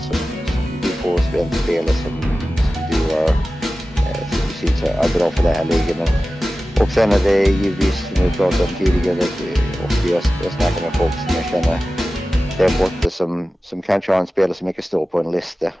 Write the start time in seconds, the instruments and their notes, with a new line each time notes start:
Already playing: steel-string acoustic guitar A3 B3 F#4, clean electric guitar D#5
0.12 upright bass D#2, clean electric guitar B2 G#3 D#5, steel-string acoustic guitar D#3 A3 B3 F#4, snare, open hi-hat
0.28 clean electric guitar B2 G#3, steel-string acoustic guitar A3 B3 F#4, muted upright bass stroke
0.32 clean electric guitar C#5
0.46 upright bass B1, steel-string acoustic guitar B2 D#3 A3 B3 F#4, clean electric guitar B2 F#3 B4, kick, open hi-hat
0.64 steel-string acoustic guitar A3 B3 F#4, clean electric guitar B4, muted upright bass stroke
0.81 upright bass D#2, clean electric guitar B2 G#3 C#5, steel-string acoustic guitar D#3 A3 B3 F#4, snare, open hi-hat
0.99 upright bass E2, clean electric guitar B2 G#3, steel-string acoustic guitar A3 B3 F#4
1.16 upright bass E1, steel-string acoustic guitar E2 B2 E3 G#3 B3 E4, clean electric guitar E2 B2 E5, kick, open hi-hat
1.34 upright bass G#1, steel-string acoustic guitar E3 G#3 B3 E4
1.52 upright bass E1, clean electric guitar E2 C#3, steel-string acoustic guitar E3 G#3 B3 E4, snare, open hi-hat
1.69 clean electric guitar E2 C#3, steel-string acoustic guitar E3 G#3 B3 E4, muted upright bass stroke
1.86 upright bass E1, steel-string acoustic guitar E2 B2 E3 G#3 B3 E4, clean electric guitar E2 B2, kick, snare
2.04 upright bass G#1, steel-string acoustic guitar E3 G#3 B3 E4
2.22 upright bass E1, clean electric guitar E2 C#3, steel-string acoustic guitar E3 G#3 B3 E4, mid tom
2.39 clean electric guitar E2 C#3, steel-string acoustic guitar E3 G#3 B3 E4, muted upright bass stroke, floor tom
2.56 upright bass E1, steel-string acoustic guitar E2 B2 E3 G#3 B3 E4, kick, ride
2.73 steel-string acoustic guitar E3 G#3 B3 E4, clean electric guitar F#5, ride
2.91 upright bass G#1, steel-string acoustic guitar E3 G#3 B3 E4, clean electric guitar G#5, snare, ride
3.08 steel-string acoustic guitar E3 G#3 B3 E4, ride
3.26 upright bass E1, steel-string acoustic guitar E2 B2 E3 G#3 B3 E4, clean electric guitar B5, kick, ride
3.43 steel-string acoustic guitar E3 G#3 B3 E4, clean electric guitar G#5, muted upright bass stroke, ride
3.60 upright bass G#1, steel-string acoustic guitar E3 G#3 B3 E4, snare, ride
3.78 upright bass A1, steel-string acoustic guitar E3 G#3 B3 E4, ride
3.95 upright bass C#2, steel-string acoustic guitar E2 B2 E3 G#3 B3 E4, clean electric guitar G#5, kick, ride
4.13 upright bass G#1, steel-string acoustic guitar E3 G#3 B3 E4, ride
4.29 upright bass E1, steel-string acoustic guitar E3 G#3 B3 E4, snare, ride
4.47 steel-string acoustic guitar E3 G#3 B3 E4, ride
4.65 upright bass E1, steel-string acoustic guitar E2 B2 E3 G#3 B3 E4, kick, ride
4.83 upright bass G#1, steel-string acoustic guitar E3 G#3 B3 E4, ride
5.00 upright bass E1, steel-string acoustic guitar E3 G#3 B3 E4, snare, ride
5.17 steel-string acoustic guitar E3 G#3 B3 E4, muted upright bass stroke, ride
5.35 upright bass E1, steel-string acoustic guitar E2 B2 E3 G#3 B3 E4, clean electric guitar G#5, kick, ride
5.53 steel-string acoustic guitar E3 G#3 B3 E4, ride
5.71 upright bass G#1, steel-string acoustic guitar E3 G#3 B3 E4, clean electric guitar F#5, snare, ride
5.88 steel-string acoustic guitar E3 G#3 B3 E4, clean electric guitar E5, ride
6.05 upright bass E1, steel-string acoustic guitar E2 B2 E3 G#3 B3 E4, clean electric guitar C#5, kick, ride
6.23 steel-string acoustic guitar E3 G#3 B3 E4, clean electric guitar B4, muted upright bass stroke, ride
6.41 upright bass G#1, steel-string acoustic guitar E3 G#3 B3 E4, clean electric guitar G#4, snare, ride
6.58 upright bass A#1, steel-string acoustic guitar E3 G#3 B3 E4, clean electric guitar F#4, ride
6.76 upright bass B1, steel-string acoustic guitar B2 D#3 A3 B3 F#4, clean electric guitar D#4, kick, ride
6.93 upright bass D#2, steel-string acoustic guitar A3 B3 F#4, ride
7.10 upright bass B1, steel-string acoustic guitar D#3 A3 B3 F#4, snare, ride
7.28 steel-string acoustic guitar A3 B3 F#4, muted upright bass stroke, ride
7.45 upright bass B1, steel-string acoustic guitar B2 D#3 A3 B3 F#4, kick, ride
7.62 upright bass D#2, steel-string acoustic guitar A3 B3 F#4, ride
7.80 upright bass B1, steel-string acoustic guitar D#3 A3 B3 F#4, clean electric guitar D5, snare, ride
7.93 steel-string acoustic guitar F#4, clean electric guitar G5
7.98 steel-string acoustic guitar A3 B3, muted upright bass stroke, ride
8.05 clean electric guitar D5
8.15 upright bass E1, steel-string acoustic guitar E2 B2 E3 G#3 B3 E4, clean electric guitar E2 B2 D5, kick, ride
8.27 clean electric guitar G5
8.32 steel-string acoustic guitar E3 G#3 B3 E4, muted upright bass stroke, ride
8.39 clean electric guitar D5
8.49 upright bass G#1, clean electric guitar E2 C#3 D5, steel-string acoustic guitar E3 G#3 B3 E4, snare, ride
8.62 clean electric guitar G5
8.66 clean electric guitar E2 C#3, steel-string acoustic guitar E3 G#3 B3 E4, muted upright bass stroke, ride
8.75 clean electric guitar D5
8.85 upright bass E1, steel-string acoustic guitar E2 B2 E3 G#3 B3 E4, clean electric guitar E2 B2 G#4, kick, ride
9.02 steel-string acoustic guitar E3 G#3 B3 E4, muted upright bass stroke, ride
9.20 upright bass G#1, clean electric guitar E2 C#3, steel-string acoustic guitar E3 G#3 B3 E4, snare, ride
9.37 upright bass B1, clean electric guitar E2 C#3, steel-string acoustic guitar E3 G#3 B3 E4, ride
9.55 upright bass A1, steel-string acoustic guitar A2 E3 A3 C#4 E4, clean electric guitar A2 E3, kick, ride
9.72 upright bass C#2, steel-string acoustic guitar A3 C#4 E4, ride
9.89 upright bass A1, clean electric guitar A2 F#3, steel-string acoustic guitar E3 A3 C#4 E4, snare, ride
10.06 clean electric guitar A2 F#3, steel-string acoustic guitar A3 C#4 E4, muted upright bass stroke, ride
10.24 upright bass A1, steel-string acoustic guitar A2 E3 A3 C#4 E4, clean electric guitar A2 E3, kick, ride
10.41 upright bass C#2, steel-string acoustic guitar A3 C#4 E4, ride
10.58 upright bass A1, clean electric guitar A2 F#3 G#5, steel-string acoustic guitar E3 A3 C#4 E4, snare, ride
10.71 clean electric guitar A5
10.75 clean electric guitar A2 F#3, steel-string acoustic guitar A3 C#4 E4, ride
10.82 clean electric guitar G#5
10.93 upright bass B1, steel-string acoustic guitar B2 D#3 A3 B3 F#4, clean electric guitar B2 F#3 G#5, kick, ride
11.05 clean electric guitar G#5
11.11 steel-string acoustic guitar A3 B3 F#4, muted upright bass stroke, ride
11.16 clean electric guitar G#5
11.27 upright bass D#2, clean electric guitar B2 G#3 F#5, steel-string acoustic guitar D#3 A3 B3 F#4, snare, ride
11.46 clean electric guitar B2 G#3, steel-string acoustic guitar A3 B3 F#4, muted upright bass stroke, ride
11.63 upright bass B1, steel-string acoustic guitar B2 D#3 A3 B3 F#4, clean electric guitar B2 F#3, kick, ride
11.80 steel-string acoustic guitar A3 B3 F#4, clean electric guitar B4, muted upright bass stroke, ride
11.97 upright bass D#2, clean electric guitar B2 G#3 G#4, steel-string acoustic guitar D#3 A3 B3 F#4, snare, ride
12.14 upright bass F#2, clean electric guitar B2 G#3 C#5, steel-string acoustic guitar A3 B3 F#4, ride
12.32 upright bass E1, steel-string acoustic guitar E2 B2 E3 G#3 B3 E4, clean electric guitar E2 B2, kick, ride
12.49 upright bass G#1, steel-string acoustic guitar E3 G#3 B3 E4, clean electric guitar E5, ride
12.66 upright bass E1, clean electric guitar E2 C#3 F#5, steel-string acoustic guitar E3 G#3 B3 E4, snare, ride
12.84 clean electric guitar E2 C#3 E5, steel-string acoustic guitar E3 G#3 B3 E4, muted upright bass stroke, ride
13.02 steel-string acoustic guitar E2 B2, ride